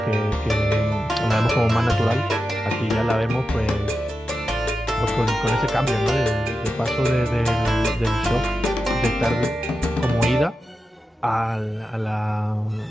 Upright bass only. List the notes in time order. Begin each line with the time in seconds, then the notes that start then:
Already playing: G2
0.32 D2
1.31 F2
1.91 G2
2.90 D2
3.49 D2
4.48 A1
5.08 G1
6.07 D2
6.67 D2
7.65 A1
8.23 G1
9.23 D2
9.82 D2
10.22 D2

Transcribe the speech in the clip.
Que, mm, la vemos como más natural, aquí ya la vemos pues pues con, con ese cambio, ¿no? De, paso de- del, del shock de estar como ida a, a la